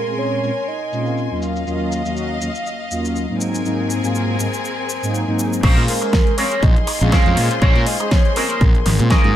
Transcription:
Already playing: A#4 G#5 C6
0.06 A#2 G#3 C4 C#4 G#4, shaker
0.19 C#5, shaker
0.42 A#2 G#3 C4 C#4 F4, shaker
0.57 shaker
0.68 D#5, shaker
0.92 A#2 G#3 C4 C#4 F4, shaker
1.07 shaker
1.18 shaker
1.30 D#2 F#3 A#3 C#4 F4
1.42 D#5 F5, shaker
1.56 shaker
1.66 D#2 F#3 A#3 C#4 F4, shaker
1.92 shaker
2.05 D#2 F#3 A#3 C#4 F#4, shaker
2.17 shaker
2.40 D#2 F#3 A#3 C#4 F4, shaker
2.55 shaker
2.67 shaker
2.90 D#2 F#3 A#3 C#4 F4, shaker
3.05 shaker
3.16 shaker
3.29 G#2 F#3 A#3 C4 D#4
3.40 C4 G#4 A#4 G#5, shaker
3.55 shaker
3.65 G#2 F#3 A#3 C4 D#4, shaker
3.90 shaker
4.03 G#2 F#3 A#3 C4 F4, shaker
4.15 shaker
4.39 G#2 F#3 A#3 C4 D#4, shaker
4.54 shaker
4.65 shaker
4.90 shaker
5.02 G#2 F#3 A#3 C4 D#4, shaker
5.15 shaker
5.27 G#2 F#3 A#3 C4 D#4
5.39 shaker
5.53 shaker
5.63 A#1 G#3 C#4 F4 G#4 A#4 C5 C6, kick, closed hi-hat, crash
5.77 A#2, closed hi-hat
5.88 A#4, open hi-hat
6.01 G#3 C#4 G#4 C5, muted clean electric guitar stroke, closed hi-hat
6.13 muted clean electric guitar stroke, kick, snare, closed hi-hat
6.27 closed hi-hat
6.37 G#3 C4 C#4 F4 G#4 A#4 C5 C#5, open hi-hat
6.52 closed hi-hat
6.63 A#1 D#5, kick, closed hi-hat
6.76 closed hi-hat
6.87 muted clean electric guitar stroke, open hi-hat
7.01 A#1 G#3 C4 C#4 F4, muted clean electric guitar stroke, closed hi-hat
7.12 C#4 G#4 A#4 C5 F5, kick, snare, closed hi-hat
7.25 F2 G#3 C#4 F4 C5, closed hi-hat
7.37 A#2, open hi-hat
7.51 closed hi-hat
7.61 A#1 G#3 C#4 F4 G#4 A#4 C5 C#5, kick, closed hi-hat
7.76 A#2, closed hi-hat
7.86 D#5, open hi-hat
8.00 G#3 C#4 G#4 C5, muted clean electric guitar stroke, closed hi-hat
8.11 C#5, muted clean electric guitar stroke, kick, snare, closed hi-hat
8.25 closed hi-hat
8.36 G#3 C4 C#4 F4 G#4 A#4 C5, open hi-hat
8.50 closed hi-hat
8.61 A#1, kick, closed hi-hat
8.75 closed hi-hat
8.85 G#1, muted clean electric guitar stroke, snare, open hi-hat
8.99 A#2 G#3 C4 C#4 F4, muted clean electric guitar stroke, closed hi-hat
9.10 C#4 G#4 A#4 D#5, kick, snare, closed hi-hat
9.24 G#2 F#3 A#3 C#4 F4, closed hi-hat

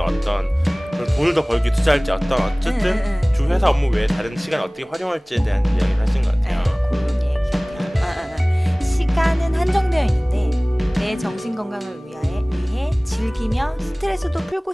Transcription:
Already playing: E1 B4 C#5
0.05 D4 E4 A4, snare
0.22 closed hi-hat
0.49 E2
0.65 D5, snare, closed hi-hat
0.93 snare
1.08 A4, kick, open hi-hat
1.51 A1 E5, closed hi-hat
1.78 snare
1.94 D1 C#4, closed hi-hat
2.21 snare
2.37 E1 F#5, snare, closed hi-hat
2.80 E5, snare, closed hi-hat
3.06 closed hi-hat
3.23 A1 B4, kick, closed hi-hat
3.48 A3 C#4 G#4
3.66 closed hi-hat
3.92 E1, snare
4.08 snare, closed hi-hat
4.36 snare
4.51 A4, closed hi-hat
4.94 closed hi-hat
5.35 A1 A3 C#4 B4, kick, closed hi-hat
5.40 G#5
5.65 snare
5.80 snare, closed hi-hat
6.07 snare
6.23 closed hi-hat
6.49 E1, snare
6.65 B1 B3 F#4 A4 B4 D5 D6, kick, closed hi-hat
6.91 B3 D4 A4, snare
7.08 closed hi-hat
7.35 F#1 D5
7.52 snare, closed hi-hat
7.80 snare
7.94 A4 E5, kick, open hi-hat
8.37 E2 F#5, closed hi-hat
8.66 snare
8.80 A1 C#4, closed hi-hat
9.09 snare
9.23 B1, snare, closed hi-hat
9.66 F#5, snare, closed hi-hat
9.92 closed hi-hat
10.08 B4, kick, closed hi-hat
10.34 B3 D4 A4
10.52 closed hi-hat
10.78 F#1, snare
10.95 snare, closed hi-hat
11.22 snare
11.37 A4, closed hi-hat
11.81 closed hi-hat
12.23 B1 C#4, kick, closed hi-hat
12.52 snare
12.67 closed hi-hat
12.92 kick, closed hi-hat
13.11 B4, snare
13.35 F#1, closed hi-hat
13.51 E1 E4 B4, kick, closed hi-hat
13.76 D4 E4 A4, snare
13.95 closed hi-hat
14.21 E2 D5
14.37 snare, closed hi-hat

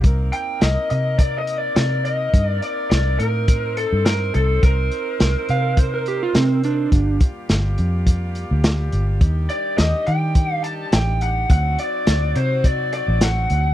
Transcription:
0.04 C2 A#3 C4 D#4 A#4, kick, closed hi-hat
0.33 G5, closed hi-hat
0.61 C2 D#5, snare, closed hi-hat
0.90 C3 D#5, closed hi-hat
1.19 D5, kick, closed hi-hat
1.38 D#5
1.47 closed hi-hat
1.58 D5
1.76 C3 D5, snare, closed hi-hat
2.05 D#5, closed hi-hat
2.34 G2, kick, closed hi-hat
2.48 D5
2.62 D5, closed hi-hat
2.91 C2 D5, snare, closed hi-hat
3.19 A2 A#4, closed hi-hat
3.48 C4 C5, kick, closed hi-hat
3.77 A4, closed hi-hat
3.93 G2
4.06 A#4, snare, closed hi-hat
4.34 C2 A4, closed hi-hat
4.63 C2 A#4, kick, closed hi-hat
4.92 closed hi-hat
5.20 C2, snare, closed hi-hat
5.49 C3 F5, closed hi-hat
5.77 C5, kick, closed hi-hat
5.94 A#4
6.06 G4, closed hi-hat
6.23 F4
6.35 C3 C4, snare, closed hi-hat
6.64 D4, closed hi-hat
6.92 G1 G3 A#3 F4 G4, kick, closed hi-hat
7.21 kick, closed hi-hat
7.49 G1, snare, closed hi-hat
7.78 F2, closed hi-hat
8.07 kick, closed hi-hat
8.35 closed hi-hat
8.51 D2
8.64 snare, closed hi-hat
8.92 G1, closed hi-hat
9.20 D#2 D#3 D4 D#4, kick, closed hi-hat
9.49 D5, closed hi-hat
9.78 D#2 D#5, snare, closed hi-hat
10.07 D#3 G5, closed hi-hat
10.35 kick, closed hi-hat
10.53 F5
10.64 A5, closed hi-hat
10.92 A1 G5, snare, closed hi-hat
11.21 F#5, closed hi-hat
11.50 D2 F#3 C4 D#4 F#4 F#5, kick, closed hi-hat
11.79 D5, closed hi-hat
12.07 D2, snare, closed hi-hat
12.36 C3 C5, closed hi-hat
12.64 D5, kick, closed hi-hat
12.93 D5, closed hi-hat
13.08 A1
13.21 F#5, snare, closed hi-hat
13.50 D2, closed hi-hat

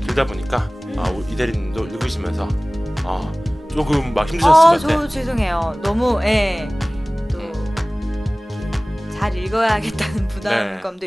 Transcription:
Already playing: G#3 C4 D#4 C5
0.10 G#1, kick, clap, closed hi-hat
0.22 closed hi-hat
0.34 G#1, closed hi-hat
0.46 closed hi-hat
0.58 G#2, kick, closed hi-hat
0.70 closed hi-hat
0.82 G#2, closed hi-hat
0.94 G#1, closed hi-hat
1.06 G#1, kick, clap, closed hi-hat
1.18 G#1
1.30 G#1, closed hi-hat
1.42 closed hi-hat
1.54 G#1 A#4, kick, closed hi-hat
1.78 G#1, kick, closed hi-hat
1.90 closed hi-hat
2.02 D#2, kick, clap, closed hi-hat
2.14 closed hi-hat
2.26 D#2, closed hi-hat
2.38 closed hi-hat
2.50 G#1, kick, closed hi-hat
2.62 closed hi-hat
2.74 G#1, closed hi-hat
2.86 G#1, closed hi-hat
2.98 G#1, kick, clap, closed hi-hat
3.10 G#1
3.22 G#1, closed hi-hat
3.34 closed hi-hat
3.46 D#1 G3 A#4 D#5, kick, closed hi-hat
3.70 D#1, closed hi-hat
3.82 closed hi-hat
3.94 D#1, kick, clap, closed hi-hat
4.06 closed hi-hat
4.18 D#1, closed hi-hat
4.30 closed hi-hat
4.42 D#2, kick, closed hi-hat
4.54 closed hi-hat
4.66 D#2, closed hi-hat
4.78 D#1, closed hi-hat
4.90 D#1, kick, clap, closed hi-hat
5.02 D#1
5.14 D#1, closed hi-hat
5.26 closed hi-hat
5.37 F#1 G#3 C#4 F#5, kick, closed hi-hat
5.62 F#1, kick, closed hi-hat
5.74 closed hi-hat
5.86 C#2, kick, clap, closed hi-hat
5.98 closed hi-hat
6.10 C#2, closed hi-hat
6.22 closed hi-hat
6.34 F#1, kick, closed hi-hat
6.46 closed hi-hat
6.58 F#1, closed hi-hat
6.70 F#1, closed hi-hat
6.82 F#1, kick, clap, closed hi-hat
6.94 F#1, closed hi-hat
7.06 F#1, closed hi-hat
7.18 closed hi-hat
7.29 G#1 D#4 C5 G#5, kick, closed hi-hat
7.54 G#1, open hi-hat
7.66 closed hi-hat
7.78 G#1, kick, clap, closed hi-hat
7.90 closed hi-hat
8.02 G#1, open hi-hat
8.14 closed hi-hat
8.26 G#2, kick, closed hi-hat
8.38 closed hi-hat
8.50 G#2, open hi-hat
8.62 G#1, closed hi-hat
8.74 G#1, kick, clap, closed hi-hat
8.86 G#1
8.98 G#1, open hi-hat
9.10 closed hi-hat
9.22 G#1, kick, closed hi-hat
9.46 G#1, kick, open hi-hat
9.58 closed hi-hat
9.70 D#2, kick, clap, closed hi-hat
9.82 closed hi-hat
9.94 D#2, open hi-hat
10.06 closed hi-hat
10.18 G#1, kick, closed hi-hat
10.30 closed hi-hat
10.42 G#1, open hi-hat

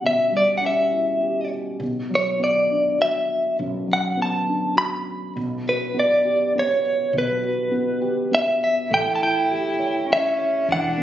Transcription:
Already playing: B2 G3 C#4 E4 G4
0.03 B2 E5
0.32 G3
0.37 D5
0.58 C#4 F#5
0.66 E5
0.90 E4
1.21 G4
1.80 B1 B2
2.10 F#3
2.15 C#5
2.39 B3
2.44 D5
2.70 D4
2.98 F#4 E5
3.59 B1 F#2
3.88 F#3
3.93 F#5
4.17 B3
4.22 A5
4.47 D4
4.75 F#4 B5
5.35 B1 B2
5.66 F#4 B4
5.94 B3
5.99 D5
6.25 G4
6.55 B3
6.59 C#5
7.13 B1 B2
7.18 B4
7.43 F#4
7.71 B3
8.01 G4
8.31 B3 E5
8.64 E5
8.90 A1 A3 E4 G5
9.15 A5
9.20 E4 G5
9.51 G4
9.79 C#5
10.09 C#4 E4
10.13 E5
10.38 C#5
10.68 E1 E3 D4
10.72 F#5
10.98 B3

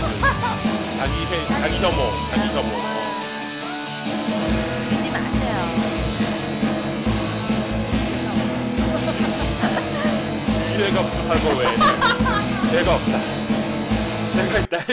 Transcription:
Already playing: G2 D3
0.00 G1 G3
0.18 G1 G2 D3 G3 D5, kick, open hi-hat
0.40 G2 D3 G3
0.59 E2 G2 D3 G3
0.63 snare, open hi-hat
0.82 G2 D3 G3
1.03 D2 D3 A3 D4, kick, open hi-hat
1.09 D5
1.24 D3 A3 D4
1.40 E5
1.45 D2 D3 A3 D4, open hi-hat
1.49 F#5, snare
1.68 D2 D3 A3 D4, kick
1.81 A5
1.90 D2 D3 A3 D4 B5, kick, open hi-hat
2.11 D3 A3 D4
2.27 A5
2.31 D2 D3 A3, open hi-hat
2.35 D4 A5, snare
2.57 D3 A3 D4
2.68 B5
2.77 D3 A3 D4
3.01 D3 A3 D4
3.21 D3 A3 D4 A5
3.41 D3 A3 D4
3.61 D3 A3 D4 F#5
3.86 D3 A3 D4
4.05 D3 A3 D4, snare
4.28 D3 A3 D4, snare
4.39 snare
4.46 E1 E2 B2, kick, snare, crash
4.53 E3
4.68 E1, ride
4.88 E1, snare, ride
5.10 E1, ride
5.33 E1, kick, snare, ride
5.52 B1 E3, ride
5.57 E2 B2
5.73 E1 E2, snare, ride
5.78 B2 E3
5.95 F#1 D3 A3, kick, crash
6.01 D4
6.16 F#1, snare
6.38 F#1, ride
6.60 F#1, snare, ride
6.81 F#1, ride
7.04 A1 A2 E3, kick, snare, ride
7.09 A3
7.24 A1, ride
7.46 C2, snare, ride
7.70 A2, kick, ride
7.89 E1 E2 B2, kick, snare, ride
7.95 E3
8.12 E1, ride
8.33 E1, snare, ride
8.53 E1, ride
8.77 E1, kick, snare, ride
8.96 B1 B2 E3, ride
9.02 E2
9.18 E1 E2, snare, ride
9.23 B2 E3
9.40 F#1 D3 A3, kick, ride
9.46 D4
9.61 F#1, snare, ride
9.83 F#1, ride
10.03 F#1, snare, ride
10.25 F#1, ride
10.45 A1 A2 E3, kick, snare, ride
10.51 A3
10.67 A1, ride
10.89 C2, snare, ride
11.13 F#1, kick, ride
11.32 E1 E2 B2, kick, snare, crash
11.38 E3
11.53 E1, ride
11.75 E1, snare, ride
11.96 E1, ride
12.19 E1, kick, snare, ride
12.38 B1 B2 E3, ride
12.44 E2
12.61 E1 E2 B2, snare, ride
12.67 E3
12.83 F#1 D3 A3, kick, crash
12.88 D4
13.03 F#1, snare
13.26 F#1, ride
13.47 F#1, snare, ride
13.67 F#1, ride
13.89 A1 A2 E3, kick, snare, ride
13.95 A3
14.10 A1, ride
14.33 C2, snare, ride
14.54 A2, kick, ride

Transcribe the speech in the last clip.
걸리셨다. 자기 회 자기 혐오 비하 자기 혐오. 뭐. 어. 아, 참. 그러지 그쵸. 마세요. 네. 예, 분홍색 운동화님은 죄가 없어. 그렇지. 인류애가 부족한 거 외에는 죄가 없다. 죄가 있다.